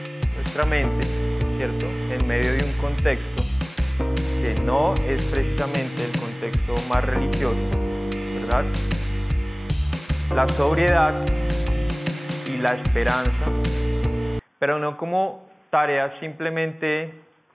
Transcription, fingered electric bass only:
0, 0, Header, 1, 2, 480
1, 0, Start_track
1, 0, Key_signature, -2, "minor"
1, 0, Tempo, 789474
1, 137, Time_signature, 4, 2, 24, 8
1, 8750, End_track
2, 0, Start_track
2, 0, Title_t, "Fingered electric bass"
2, 0, Program_c, 0, 33
2, 139, Note_on_c, 0, 34, 90
2, 256, Note_off_c, 0, 34, 0
2, 376, Note_on_c, 0, 34, 90
2, 1316, Note_off_c, 0, 34, 0
2, 1336, Note_on_c, 0, 34, 100
2, 2036, Note_off_c, 0, 34, 0
2, 2056, Note_on_c, 0, 36, 98
2, 2174, Note_off_c, 0, 36, 0
2, 2300, Note_on_c, 0, 36, 93
2, 2998, Note_off_c, 0, 36, 0
2, 3018, Note_on_c, 0, 31, 95
2, 3232, Note_off_c, 0, 31, 0
2, 3262, Note_on_c, 0, 31, 92
2, 3377, Note_off_c, 0, 31, 0
2, 3977, Note_on_c, 0, 31, 96
2, 4095, Note_off_c, 0, 31, 0
2, 4216, Note_on_c, 0, 31, 94
2, 5156, Note_off_c, 0, 31, 0
2, 5177, Note_on_c, 0, 31, 97
2, 5876, Note_off_c, 0, 31, 0
2, 5898, Note_on_c, 0, 38, 101
2, 6015, Note_off_c, 0, 38, 0
2, 6137, Note_on_c, 0, 38, 94
2, 6836, Note_off_c, 0, 38, 0
2, 6856, Note_on_c, 0, 33, 99
2, 7071, Note_off_c, 0, 33, 0
2, 7098, Note_on_c, 0, 33, 95
2, 7215, Note_off_c, 0, 33, 0
2, 7815, Note_on_c, 0, 34, 100
2, 7934, Note_off_c, 0, 34, 0
2, 8054, Note_on_c, 0, 34, 93
2, 8750, Note_off_c, 0, 34, 0
2, 8750, End_track
0, 0, End_of_file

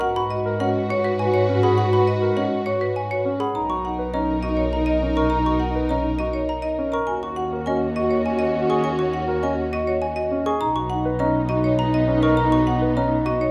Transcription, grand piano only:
0, 0, Header, 1, 2, 480
1, 0, Start_track
1, 0, Key_signature, 5, "major"
1, 0, Tempo, 588235
1, 16, Time_signature, 3, 2, 24, 8
1, 11020, End_track
2, 0, Start_track
2, 0, Title_t, "Grand piano"
2, 0, Program_c, 0, 0
2, 133, Note_on_c, 0, 66, 68
2, 290, Note_off_c, 0, 66, 0
2, 372, Note_on_c, 0, 70, 75
2, 490, Note_on_c, 0, 61, 69
2, 530, Note_off_c, 0, 70, 0
2, 649, Note_off_c, 0, 61, 0
2, 732, Note_on_c, 0, 66, 76
2, 890, Note_off_c, 0, 66, 0
2, 1212, Note_on_c, 0, 61, 68
2, 1331, Note_on_c, 0, 68, 80
2, 1370, Note_off_c, 0, 61, 0
2, 1490, Note_off_c, 0, 68, 0
2, 1573, Note_on_c, 0, 66, 66
2, 1730, Note_off_c, 0, 66, 0
2, 1811, Note_on_c, 0, 70, 63
2, 1932, Note_on_c, 0, 61, 68
2, 1969, Note_off_c, 0, 70, 0
2, 2090, Note_off_c, 0, 61, 0
2, 2173, Note_on_c, 0, 66, 69
2, 2330, Note_off_c, 0, 66, 0
2, 2653, Note_on_c, 0, 61, 61
2, 2773, Note_on_c, 0, 68, 77
2, 2810, Note_off_c, 0, 61, 0
2, 2930, Note_off_c, 0, 68, 0
2, 3017, Note_on_c, 0, 66, 61
2, 3172, Note_off_c, 0, 66, 0
2, 3254, Note_on_c, 0, 71, 59
2, 3377, Note_on_c, 0, 61, 65
2, 3411, Note_off_c, 0, 71, 0
2, 3532, Note_off_c, 0, 61, 0
2, 3617, Note_on_c, 0, 66, 61
2, 3772, Note_off_c, 0, 66, 0
2, 4097, Note_on_c, 0, 61, 57
2, 4216, Note_on_c, 0, 70, 79
2, 4252, Note_off_c, 0, 61, 0
2, 4371, Note_off_c, 0, 70, 0
2, 4456, Note_on_c, 0, 66, 62
2, 4612, Note_off_c, 0, 66, 0
2, 4695, Note_on_c, 0, 71, 60
2, 4815, Note_on_c, 0, 61, 62
2, 4851, Note_off_c, 0, 71, 0
2, 4971, Note_off_c, 0, 61, 0
2, 5056, Note_on_c, 0, 66, 65
2, 5211, Note_off_c, 0, 66, 0
2, 5536, Note_on_c, 0, 61, 62
2, 5656, Note_on_c, 0, 70, 78
2, 5691, Note_off_c, 0, 61, 0
2, 5811, Note_off_c, 0, 70, 0
2, 5900, Note_on_c, 0, 66, 64
2, 6053, Note_off_c, 0, 66, 0
2, 6141, Note_on_c, 0, 70, 61
2, 6256, Note_on_c, 0, 61, 64
2, 6293, Note_off_c, 0, 70, 0
2, 6411, Note_off_c, 0, 61, 0
2, 6495, Note_on_c, 0, 66, 65
2, 6651, Note_off_c, 0, 66, 0
2, 6976, Note_on_c, 0, 61, 58
2, 7095, Note_on_c, 0, 68, 76
2, 7131, Note_off_c, 0, 61, 0
2, 7251, Note_off_c, 0, 68, 0
2, 7333, Note_on_c, 0, 66, 66
2, 7490, Note_off_c, 0, 66, 0
2, 7572, Note_on_c, 0, 70, 65
2, 7693, Note_on_c, 0, 61, 65
2, 7730, Note_off_c, 0, 70, 0
2, 7850, Note_off_c, 0, 61, 0
2, 7937, Note_on_c, 0, 66, 72
2, 8092, Note_off_c, 0, 66, 0
2, 8416, Note_on_c, 0, 61, 64
2, 8536, Note_on_c, 0, 68, 86
2, 8571, Note_off_c, 0, 61, 0
2, 8692, Note_off_c, 0, 68, 0
2, 8776, Note_on_c, 0, 66, 65
2, 8932, Note_off_c, 0, 66, 0
2, 9019, Note_on_c, 0, 71, 73
2, 9137, Note_on_c, 0, 61, 71
2, 9172, Note_off_c, 0, 71, 0
2, 9292, Note_off_c, 0, 61, 0
2, 9377, Note_on_c, 0, 66, 69
2, 9532, Note_off_c, 0, 66, 0
2, 9855, Note_on_c, 0, 61, 67
2, 9977, Note_on_c, 0, 70, 91
2, 10011, Note_off_c, 0, 61, 0
2, 10132, Note_off_c, 0, 70, 0
2, 10216, Note_on_c, 0, 66, 72
2, 10371, Note_off_c, 0, 66, 0
2, 10458, Note_on_c, 0, 71, 69
2, 10580, Note_on_c, 0, 61, 68
2, 10612, Note_off_c, 0, 71, 0
2, 10733, Note_off_c, 0, 61, 0
2, 10817, Note_on_c, 0, 66, 77
2, 10972, Note_off_c, 0, 66, 0
2, 11020, End_track
0, 0, End_of_file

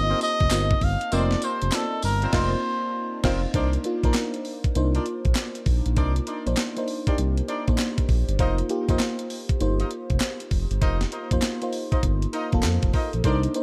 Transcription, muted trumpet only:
0, 0, Header, 1, 2, 480
1, 0, Start_track
1, 0, Tempo, 606061
1, 885, Time_signature, 4, 2, 24, 8
1, 10789, End_track
2, 0, Start_track
2, 0, Title_t, "Muted trumpet"
2, 0, Program_c, 0, 59
2, 0, Note_on_c, 0, 75, 108
2, 173, Note_off_c, 0, 75, 0
2, 179, Note_on_c, 0, 75, 110
2, 666, Note_on_c, 0, 77, 92
2, 678, Note_off_c, 0, 75, 0
2, 901, Note_on_c, 0, 74, 95
2, 913, Note_off_c, 0, 77, 0
2, 1142, Note_on_c, 0, 72, 92
2, 1154, Note_off_c, 0, 74, 0
2, 1382, Note_on_c, 0, 69, 87
2, 1394, Note_off_c, 0, 72, 0
2, 1614, Note_off_c, 0, 69, 0
2, 1621, Note_on_c, 0, 70, 88
2, 1859, Note_on_c, 0, 72, 88
2, 1870, Note_off_c, 0, 70, 0
2, 2572, Note_off_c, 0, 72, 0
2, 10789, End_track
0, 0, End_of_file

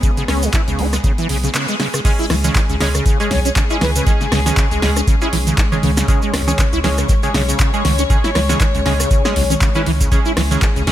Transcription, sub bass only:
0, 0, Header, 1, 2, 480
1, 0, Start_track
1, 0, Tempo, 504202
1, 30, Time_signature, 4, 2, 24, 8
1, 10393, End_track
2, 0, Start_track
2, 0, Title_t, "Sub bass"
2, 0, Program_c, 0, 38
2, 271, Note_on_c, 0, 37, 96
2, 458, Note_off_c, 0, 37, 0
2, 646, Note_on_c, 0, 37, 98
2, 724, Note_off_c, 0, 37, 0
2, 750, Note_on_c, 0, 37, 82
2, 937, Note_off_c, 0, 37, 0
2, 1232, Note_on_c, 0, 35, 95
2, 1418, Note_off_c, 0, 35, 0
2, 2191, Note_on_c, 0, 37, 100
2, 2378, Note_off_c, 0, 37, 0
2, 2567, Note_on_c, 0, 37, 99
2, 2645, Note_off_c, 0, 37, 0
2, 2672, Note_on_c, 0, 37, 82
2, 2858, Note_off_c, 0, 37, 0
2, 3151, Note_on_c, 0, 35, 96
2, 3338, Note_off_c, 0, 35, 0
2, 3632, Note_on_c, 0, 37, 92
2, 3818, Note_off_c, 0, 37, 0
2, 4111, Note_on_c, 0, 37, 98
2, 4298, Note_off_c, 0, 37, 0
2, 4487, Note_on_c, 0, 37, 102
2, 4565, Note_off_c, 0, 37, 0
2, 4591, Note_on_c, 0, 37, 85
2, 4778, Note_off_c, 0, 37, 0
2, 5072, Note_on_c, 0, 35, 93
2, 5258, Note_off_c, 0, 35, 0
2, 5551, Note_on_c, 0, 37, 91
2, 5738, Note_off_c, 0, 37, 0
2, 6031, Note_on_c, 0, 37, 98
2, 6218, Note_off_c, 0, 37, 0
2, 6407, Note_on_c, 0, 37, 105
2, 6485, Note_off_c, 0, 37, 0
2, 6512, Note_on_c, 0, 37, 83
2, 6698, Note_off_c, 0, 37, 0
2, 6992, Note_on_c, 0, 35, 95
2, 7178, Note_off_c, 0, 35, 0
2, 7472, Note_on_c, 0, 37, 98
2, 7658, Note_off_c, 0, 37, 0
2, 7951, Note_on_c, 0, 37, 101
2, 8138, Note_off_c, 0, 37, 0
2, 8327, Note_on_c, 0, 37, 102
2, 8404, Note_off_c, 0, 37, 0
2, 8431, Note_on_c, 0, 37, 83
2, 8618, Note_off_c, 0, 37, 0
2, 8911, Note_on_c, 0, 35, 77
2, 9098, Note_off_c, 0, 35, 0
2, 9391, Note_on_c, 0, 37, 84
2, 9578, Note_off_c, 0, 37, 0
2, 9871, Note_on_c, 0, 37, 100
2, 10058, Note_off_c, 0, 37, 0
2, 10247, Note_on_c, 0, 37, 99
2, 10325, Note_off_c, 0, 37, 0
2, 10351, Note_on_c, 0, 37, 83
2, 10393, Note_off_c, 0, 37, 0
2, 10393, End_track
0, 0, End_of_file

